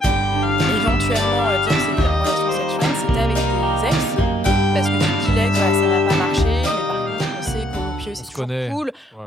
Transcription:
0.02 fingered electric bass G1, steel-string acoustic guitar G2 D3 G3 B3 D4, harmonica G5, kick, closed hi-hat
0.06 steel-string acoustic guitar G4
0.32 clean electric guitar D3
0.45 harmonica F5
0.58 steel-string acoustic guitar G3 B3 D4 G4, snare, closed hi-hat
0.86 fingered electric bass G1, clean electric guitar B3, harmonica E5, kick
1.13 steel-string acoustic guitar G2 D3 G3 B3 D4 G4, harmonica D5, closed hi-hat
1.40 clean electric guitar G4, harmonica F5
1.67 steel-string acoustic guitar G3 B3, harmonica E5, snare, closed hi-hat
1.71 steel-string acoustic guitar D4 G4
1.93 harmonica E5
1.97 fingered electric bass D#2, clean electric guitar D#3, steel-string acoustic guitar A#3 D#4 G4, kick, snare
2.04 harmonica D#5
2.24 steel-string acoustic guitar D#3 G3 A#3 D#4 G4, closed hi-hat
2.50 harmonica C5
2.54 clean electric guitar G3
2.79 steel-string acoustic guitar G3 A#3, harmonica A#4, snare, closed hi-hat
2.83 steel-string acoustic guitar D#4 G4
3.08 fingered electric bass C2, clean electric guitar A#3, kick
3.35 steel-string acoustic guitar D#3 G3 A#3 D#4 G4, closed hi-hat
3.63 clean electric guitar G4
3.90 steel-string acoustic guitar G3 A#3 D#4 G4, snare, closed hi-hat
4.16 fingered electric bass F#2, steel-string acoustic guitar A#3 D#4 G4, kick
4.44 steel-string acoustic guitar G2 D3 G3 B3 D4 G4, fingered electric bass G2, harmonica G5, kick, closed hi-hat
4.73 clean electric guitar D3
4.87 harmonica F5
4.99 steel-string acoustic guitar G3 B3 D4 G4, snare, closed hi-hat
5.27 fingered electric bass G2, clean electric guitar B3, harmonica E5, kick
5.54 steel-string acoustic guitar G2 D3 G3 B3 D4 G4, closed hi-hat
5.83 clean electric guitar G4
6.09 steel-string acoustic guitar G3 B3 D4 G4, snare, closed hi-hat
6.36 fingered electric bass D#2, clean electric guitar D#3, steel-string acoustic guitar A#3 D#4 G4, kick
6.63 steel-string acoustic guitar D#3 G3 A#3 D#4 G4, harmonica D#5, closed hi-hat
6.92 clean electric guitar G3
7.07 harmonica F5
7.18 steel-string acoustic guitar G3 A#3 D#4 G4, harmonica G5, snare, closed hi-hat
7.45 fingered electric bass C2, clean electric guitar A#3, harmonica F#5, kick
7.73 fingered electric bass D2, steel-string acoustic guitar D3 F#3 B3 F#4 A4, kick
8.00 clean electric guitar A4, kick
8.15 kick
8.26 steel-string acoustic guitar F#3 B3 F#4 A4, kick
8.53 fingered electric bass D2, clean electric guitar A3, steel-string acoustic guitar B3 F#4 A4, kick
8.70 snare

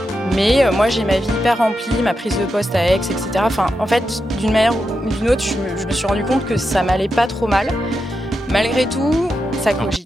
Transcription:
Already playing: tonewheel organ F3 A3 C4 A4, upright piano A3 C4 F4 A4, saxophone section F4
0.09 fingered electric bass G2, saxophone section C4 G4, clap, closed hi-hat, tambourine
0.30 fingered electric bass F2, kick, snare, closed hi-hat, tambourine
0.48 fingered electric bass C2, upright piano A3 C4 F4 G4, saxophone section A3 C4 F4, kick, closed hi-hat, tambourine
0.71 upright piano A3 C4 F4 G4, snare, closed hi-hat, tambourine
0.88 fingered electric bass D2, saxophone section C4 F4 A4, clap, closed hi-hat, tambourine
1.11 fingered electric bass A1, kick, snare, closed hi-hat, tambourine
1.28 fingered electric bass A#1, upright piano A#2 A#3 D4 F4, tonewheel organ F3 A#3 D4 A#4, saxophone section D4 F4 A#4, kick, snare, crash
1.35 upright piano A#4
1.91 fingered electric bass A#1, upright piano A#3 D4 F4 A#4, kick, snare
2.30 fingered electric bass A#1, upright piano A#3 F4 A#4, kick, snare, crash
2.35 upright piano D4
2.48 snare
2.61 mid tom
2.75 floor tom
2.88 fingered electric bass A#1, upright piano A#2 A#3 C4 D4 G4, tonewheel organ F4, kick, crash
2.94 upright piano A4
3.10 tonewheel organ C4 D4 A4, snare, closed hi-hat
3.28 fingered electric bass C2, closed hi-hat
3.50 fingered electric bass D2, kick, snare, closed hi-hat
3.67 fingered electric bass F2, kick, closed hi-hat
3.71 tonewheel organ A3
3.90 upright piano A#3 C4 C#4 A#4, snare, closed hi-hat
3.96 upright piano D4
4.07 fingered electric bass D2, tonewheel organ A#3, closed hi-hat
4.30 kick, snare, closed hi-hat
4.48 fingered electric bass F1, upright piano G#3 D#4 F4 G4, tonewheel organ C4, kick, closed hi-hat
4.52 upright piano A3
4.70 tonewheel organ G3 A3 D#4, snare, closed hi-hat
4.88 fingered electric bass A1, tonewheel organ D#4, closed hi-hat
5.10 fingered electric bass A#1, kick, snare, closed hi-hat
5.21 tonewheel organ G4
5.28 fingered electric bass C2, tonewheel organ G3 A3 D#4, kick, closed hi-hat
5.50 upright piano A3 D#4 F4 A4, snare, closed hi-hat
5.68 fingered electric bass A1, tonewheel organ G4, closed hi-hat
5.91 tonewheel organ A4, kick, snare, closed hi-hat
6.08 fingered electric bass G1, upright piano G2 A#3 C4 F4 A4, tonewheel organ G4, kick, closed hi-hat
6.31 snare, closed hi-hat
6.36 tonewheel organ F4
6.48 fingered electric bass D2, closed hi-hat
6.62 tonewheel organ G4
6.70 tonewheel organ F3 A3 A#3 C4, kick, snare, closed hi-hat
6.88 fingered electric bass D2, kick, closed hi-hat
7.11 upright piano A#3 C4 F4 A4, snare, closed hi-hat
7.29 fingered electric bass C2, closed hi-hat
7.52 fingered electric bass E1, tonewheel organ C5, kick, snare, closed hi-hat
7.69 fingered electric bass F1, tonewheel organ F3 A#3 D4 C5, upright piano A#3 D4 F4 A#4, kick, closed hi-hat
7.92 tonewheel organ A#4, snare, closed hi-hat
8.10 fingered electric bass A1, tonewheel organ G4, closed hi-hat
8.32 fingered electric bass G1, kick, snare, closed hi-hat
8.49 fingered electric bass F1, tonewheel organ G3 A#3 D#4, upright piano A#3 D#4 F4 G4, kick, closed hi-hat
8.72 upright piano A3 D#4 F4 G4, snare, closed hi-hat
8.77 upright piano A#3
8.90 fingered electric bass F2, closed hi-hat
9.12 fingered electric bass A1, kick, snare, closed hi-hat
9.29 fingered electric bass A#1, upright piano A#2 A#3 C4 D4 G4, tonewheel organ G3 C4 D4, kick, closed hi-hat, tambourine
9.53 snare, closed hi-hat, tambourine
9.70 fingered electric bass C2, clap, closed hi-hat, tambourine
9.92 fingered electric bass D#2, kick, snare, closed hi-hat, tambourine

